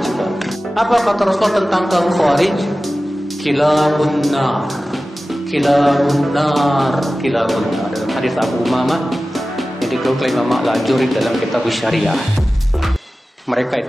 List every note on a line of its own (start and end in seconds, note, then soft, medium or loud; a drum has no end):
0.00 4.89 G3 medium
0.00 4.89 E4 medium
0.00 4.89 F#4 medium
0.05 0.12 G3 medium
0.05 0.12 B3 medium
0.05 0.12 E4 medium
0.05 0.12 F#4 medium
0.05 open hi-hat loud
0.18 0.61 G3 medium
0.18 0.61 B3 medium
0.18 0.61 E4 medium
0.18 0.61 F#4 medium
0.51 open hi-hat loud
0.65 0.70 G3 medium
0.65 0.70 B3 medium
0.65 0.70 E4 medium
0.65 0.70 A4 loud
0.98 open hi-hat loud
1.44 open hi-hat loud
1.58 1.64 E4 medium
1.68 1.76 E4 medium
1.91 1.98 G3 medium
1.91 1.98 B3 medium
1.91 1.98 E4 medium
1.91 1.98 F#4 medium
1.91 open hi-hat loud
2.04 2.48 G3 medium
2.04 2.47 B3 medium
2.04 2.48 E4 medium
2.04 2.48 F#4 medium
2.37 open hi-hat loud
2.51 2.56 G3 medium
2.51 2.56 B3 medium
2.51 2.56 E4 medium
2.51 2.56 A4 loud
2.84 3.50 D4 medium
2.84 open hi-hat loud
3.30 open hi-hat loud
3.77 3.84 G3 medium
3.77 3.84 B3 medium
3.77 3.84 E4 medium
3.77 3.84 F#4 medium
3.77 open hi-hat loud
3.90 4.34 G3 medium
3.90 4.34 B3 medium
3.90 4.34 E4 medium
3.90 4.34 F#4 medium
4.24 open hi-hat loud
4.37 4.42 G3 medium
4.37 4.42 B3 medium
4.37 4.42 E4 medium
4.37 4.42 A4 loud
4.70 open hi-hat loud
4.93 11.40 F#3 medium
4.93 11.40 D4 medium
4.93 11.40 E4 medium
4.93 snare soft
4.93 riser medium
5.17 open hi-hat loud
5.30 5.36 E4 medium
5.30 snare soft
5.40 5.48 E4 medium
5.63 5.70 A3 medium
5.63 6.10 D4 medium
5.63 5.70 D4 medium
5.63 5.70 E4 medium
5.63 5.70 F#4 medium
5.63 snare soft
5.63 open hi-hat loud
5.76 6.20 A3 medium
5.76 6.20 D4 medium
5.76 6.20 E4 medium
5.76 6.20 F#4 medium
5.86 snare medium
6.10 open hi-hat loud
6.23 6.28 A3 medium
6.23 6.28 D4 medium
6.23 6.28 E4 medium
6.23 6.28 B4 loud
6.56 snare medium
6.56 open hi-hat loud
6.79 snare medium
7.03 open hi-hat loud
7.49 7.56 A3 medium
7.49 7.56 D4 medium
7.49 7.56 E4 medium
7.49 7.56 F#4 medium
7.49 snare medium
7.49 open hi-hat loud
7.62 8.06 A3 medium
7.62 8.06 D4 medium
7.62 8.06 E4 medium
7.62 8.06 F#4 medium
7.72 snare medium
7.96 open hi-hat loud
8.09 8.14 A3 medium
8.09 8.14 D4 medium
8.09 8.14 E4 medium
8.09 8.14 B4 loud
8.09 snare medium
8.42 snare medium
8.42 open hi-hat loud
8.65 snare medium
8.89 snare medium
8.89 open hi-hat loud
9.02 9.08 E4 medium
9.12 snare medium
9.35 9.42 A3 medium
9.35 9.42 D4 medium
9.35 9.42 E4 medium
9.35 9.42 F#4 loud
9.35 snare medium
9.35 open hi-hat loud
9.48 9.92 A3 medium
9.48 9.92 D4 medium
9.48 9.92 E4 medium
9.48 9.92 F#4 medium
9.58 snare medium
9.82 snare medium
9.82 open hi-hat loud
9.95 10.00 A3 loud
9.95 10.00 D4 medium
9.95 10.00 E4 medium
9.95 10.00 B4 loud
10.05 snare medium
10.28 10.94 D4 medium
10.28 snare medium
10.28 open hi-hat loud
10.51 snare medium
10.65 snare medium
10.75 snare loud
10.75 open hi-hat loud
10.88 snare medium
10.98 snare loud
11.11 snare medium
11.21 11.28 A3 medium
11.21 11.28 D4 medium
11.21 11.28 E4 medium
11.21 11.28 F#4 medium
11.21 snare loud
11.21 open hi-hat loud
11.34 11.44 A3 medium
11.34 11.44 D4 medium
11.34 11.44 E4 medium
11.34 11.44 F#4 medium
11.34 snare medium
11.44 reverse cymbal medium
11.91 high tom medium
12.04 high tom medium
12.14 snare medium
12.28 mid tom medium
12.37 12.72 E1 loud
12.37 12.96 G3 medium
12.37 12.96 E4 medium
12.37 12.96 F#4 medium
12.37 kick loud
12.37 crash loud
12.37 impact medium
12.37 shaker soft
12.60 open hi-hat loud
12.60 shaker medium
12.74 12.96 D2 medium
12.74 12.80 E4 medium
12.74 shaker medium
12.83 12.93 E4 medium
12.83 kick loud
12.83 clap loud
12.83 shaker soft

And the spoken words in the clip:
juga. Apa kata Rasulullah tentang kaum khawarij? Kilabun nar. Kilabun nar, kilabun nar. Dalam hadis Abu Umamah yang dikeluarkan Imam Al-Ajuri dalam kitab Syariah. Mereka